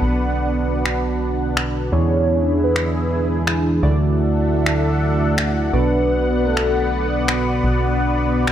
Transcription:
0.00 1.90 B1 medium
0.00 1.90 B2 medium
0.00 1.89 B3 medium
0.00 1.90 B3 medium
0.00 1.90 D4 medium
0.00 3.79 D4 medium
0.00 1.90 F#4 medium
0.00 1.89 B4 medium
0.00 1.90 D5 medium
0.00 1.89 F#5 medium
0.86 finger snap medium
1.57 finger snap medium
1.92 3.80 E2 medium
1.92 3.80 E3 medium
1.92 3.80 B3 medium
1.92 3.80 D4 medium
1.92 3.80 E4 medium
1.92 3.81 E4 medium
1.92 3.80 G#4 medium
1.92 3.81 G#4 medium
1.92 2.54 C#5 loud
2.64 3.26 B4 medium
2.76 finger snap medium
3.47 finger snap medium
3.83 5.71 D2 medium
3.83 5.71 D3 medium
3.83 5.71 A3 medium
3.83 5.71 D4 medium
3.83 5.71 E4 medium
3.83 5.71 F#4 medium
3.83 5.71 A4 medium
3.83 5.71 D5 medium
3.83 5.71 E5 medium
3.83 8.51 F#5 medium
4.66 finger snap medium
5.38 finger snap medium
5.73 7.61 B1 medium
5.73 8.51 B2 medium
5.73 8.51 B3 medium
5.73 8.51 D4 medium
5.73 8.51 F#4 medium
5.73 8.51 B4 medium
5.73 6.46 B4 medium
5.73 8.51 D5 medium
6.45 7.07 A4 medium
6.57 finger snap medium
7.28 finger snap medium
7.64 8.51 B1 medium
8.47 finger snap medium

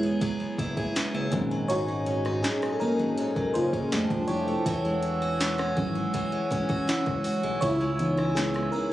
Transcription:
0.00 0.12 E1 medium
0.00 0.21 F#3 medium
0.00 1.35 G#3 medium
0.00 1.35 B3 medium
0.00 0.39 B3 medium
0.00 0.58 E4 medium
0.00 1.31 E4 medium
0.00 1.35 E4 medium
0.00 0.22 G#4 medium
0.00 1.52 G#4 medium
0.00 3.88 G#4 medium
0.00 1.73 B4 medium
0.00 1.35 C#5 medium
0.00 1.29 G#5 medium
0.21 1.51 F#3 medium
0.21 0.77 G#4 medium
0.21 kick medium
0.21 closed hi-hat medium
0.40 0.47 F#1 medium
0.40 0.95 B3 medium
0.58 0.86 F#1 medium
0.58 1.13 E4 medium
0.58 kick medium
0.58 closed hi-hat medium
0.77 1.54 G#4 medium
0.77 kick medium
0.95 1.03 F#1 soft
0.95 1.40 B3 medium
0.95 snare loud
0.95 closed hi-hat medium
1.14 1.28 F#1 medium
1.14 1.40 E4 medium
1.32 2.44 G#1 loud
1.32 1.68 G#2 medium
1.32 2.40 A#2 medium
1.32 2.40 F#3 medium
1.32 2.40 C#4 medium
1.32 3.89 D#5 medium
1.32 3.89 G#5 medium
1.32 kick loud
1.32 closed hi-hat medium
1.51 1.87 F#3 medium
1.68 3.17 G#2 medium
1.68 2.24 D#4 medium
1.68 3.91 D#4 medium
1.68 2.40 F#4 medium
1.68 2.45 C#5 loud
1.68 closed hi-hat medium
1.88 2.42 F#3 medium
2.06 2.61 C#4 medium
2.06 closed hi-hat medium
2.25 2.80 D#4 medium
2.25 cross-stick medium
2.43 2.98 F#3 medium
2.43 2.72 C#4 medium
2.43 2.74 G#4 medium
2.43 snare loud
2.43 closed hi-hat medium
2.62 3.54 C#4 medium
2.62 cross-stick loud
2.72 2.80 A4 medium
2.80 2.88 G#1 soft
2.80 3.14 F#3 soft
2.80 3.14 A#3 soft
2.80 3.51 C#4 medium
2.80 3.17 D#4 medium
2.80 3.50 A#4 loud
2.99 3.13 G#1 medium
2.99 3.35 F#3 medium
3.17 3.99 G#2 medium
3.17 3.72 D#4 medium
3.17 closed hi-hat medium
3.36 3.44 F#1 soft
3.36 3.92 F#3 medium
3.36 kick medium
3.54 3.83 F#1 loud
3.54 4.00 C#4 medium
3.54 4.25 F4 medium
3.54 4.31 C5 loud
3.54 closed hi-hat medium
3.73 3.99 D#4 medium
3.73 kick medium
3.91 4.06 F1 loud
3.91 4.66 F3 medium
3.91 4.41 G3 medium
3.91 4.41 A3 medium
3.91 4.41 D4 medium
3.91 4.65 A4 medium
3.91 4.66 G5 medium
3.91 4.66 A5 medium
3.91 snare loud
3.91 closed hi-hat medium
4.10 4.24 E1 medium
4.10 4.74 D4 medium
4.10 kick loud
4.28 4.57 F1 loud
4.28 5.73 E4 medium
4.28 4.66 G4 medium
4.28 5.72 C#5 medium
4.28 closed hi-hat medium
4.48 4.74 A3 medium
4.66 5.73 E1 loud
4.66 6.13 E3 medium
4.66 6.87 F#4 medium
4.66 5.21 F#4 medium
4.66 8.92 C#5 medium
4.66 7.59 F#5 medium
4.66 8.92 G#5 medium
4.66 8.92 E6 medium
4.66 kick loud
4.66 closed hi-hat medium
4.85 5.40 G#3 medium
5.03 5.58 C#4 medium
5.03 closed hi-hat medium
5.22 5.75 F#4 medium
5.40 5.95 G#3 medium
5.40 snare loud
5.40 closed hi-hat medium
5.58 6.50 C#4 medium
5.58 cross-stick loud
5.77 6.05 G#1 loud
5.77 6.26 F#3 medium
5.77 6.26 G#3 medium
5.77 6.27 C#4 medium
5.77 6.13 F#4 medium
5.77 kick medium
5.95 6.32 G#3 medium
6.14 7.80 E3 medium
6.14 6.68 F#4 medium
6.14 kick medium
6.14 closed hi-hat medium
6.32 6.40 E1 medium
6.32 6.87 G#3 medium
6.51 6.79 E1 medium
6.51 7.06 C#4 medium
6.51 kick medium
6.51 closed hi-hat medium
6.69 7.23 F#4 medium
6.69 kick medium
6.88 6.96 F#1 soft
6.88 7.43 G#3 medium
6.88 7.96 E4 medium
6.88 snare loud
6.88 closed hi-hat medium
7.06 7.21 F#1 medium
7.06 7.62 C#4 medium
7.06 kick loud
7.24 7.69 F#4 medium
7.24 open hi-hat medium
7.43 7.58 B1 medium
7.43 7.80 G#3 medium
7.61 8.69 C#2 loud
7.61 8.92 C#3 medium
7.61 8.17 E4 medium
7.61 8.33 E4 medium
7.61 8.38 C#5 loud
7.61 kick loud
7.61 closed hi-hat medium
7.80 8.36 G#3 medium
7.99 8.92 E3 medium
7.99 8.54 B3 medium
7.99 8.36 B3 medium
7.99 8.92 D#4 medium
7.99 closed hi-hat medium
8.17 8.73 E4 medium
8.17 cross-stick medium
8.35 8.91 G#3 medium
8.35 8.72 B3 medium
8.35 8.74 G#4 medium
8.35 snare loud
8.35 closed hi-hat medium
8.54 8.92 B3 medium
8.54 cross-stick loud
8.72 8.81 B1 soft
8.72 8.92 C#4 medium
8.72 8.92 E4 medium
8.72 8.92 A#4 loud

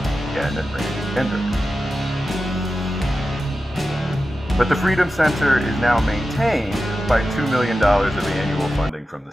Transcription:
0.04 0.40 D1 loud
0.04 0.41 D2 loud
0.04 0.41 D3 loud
0.04 kick loud
0.04 crash medium
0.42 0.77 C#1 medium
0.42 0.72 C#2 medium
0.42 crash medium
0.78 1.49 G#1 loud
0.78 1.52 G#2 medium
0.78 1.52 G#3 loud
0.78 snare loud
0.78 crash medium
1.00 snare soft
1.16 crash medium
1.53 2.23 C#1 loud
1.53 2.26 C#2 medium
1.53 2.26 C#3 loud
1.53 kick loud
1.53 crash medium
1.91 crash medium
2.27 2.98 F#1 loud
2.27 3.00 F#2 medium
2.27 3.00 F#3 loud
2.27 snare loud
2.27 crash medium
2.65 crash medium
3.00 3.36 C#1 loud
3.00 3.37 C#2 medium
3.00 3.37 C#3 loud
3.00 kick loud
3.00 crash medium
3.38 3.74 C#1 medium
3.38 3.68 C#2 medium
3.38 crash medium
3.75 4.11 D1 loud
3.75 4.11 D2 medium
3.75 4.11 D3 loud
3.75 snare loud
3.75 crash medium
4.12 4.48 C#1 medium
4.12 4.42 C#2 medium
4.12 crash medium
4.49 4.84 F#1 medium
4.49 4.85 F#2 medium
4.49 4.86 F#3 loud
4.49 kick loud
4.49 crash medium
4.86 5.22 C#1 medium
4.86 5.16 C#2 medium
4.86 crash medium
5.23 5.94 C#1 loud
5.23 5.96 C#2 loud
5.23 5.97 C#3 loud
5.23 snare loud
5.23 crash medium
5.61 crash medium
5.97 6.32 D1 medium
5.97 6.33 D2 loud
5.97 6.34 D3 loud
5.97 kick loud
5.97 crash medium
6.34 6.69 C#1 medium
6.34 6.64 C#2 medium
6.34 crash medium
6.71 7.06 G#1 loud
6.71 7.07 G#2 medium
6.71 7.07 G#3 loud
6.71 snare loud
6.71 crash medium
7.08 7.79 A1 loud
7.08 7.81 A2 loud
7.08 7.82 A3 loud
7.08 kick loud
7.08 crash medium
7.46 crash medium
7.82 8.17 C#1 medium
7.82 8.18 C#2 medium
7.82 8.19 C#3 loud
7.82 kick loud
7.82 crash medium
8.19 8.89 D1 loud
8.19 8.89 D2 medium
8.19 8.89 D3 loud
8.19 snare loud
8.19 crash medium
8.59 snare medium
8.75 kick medium

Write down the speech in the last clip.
Ken and Randy Kendrick. But the Freedom Center is now maintained by $2 million of annual funding from the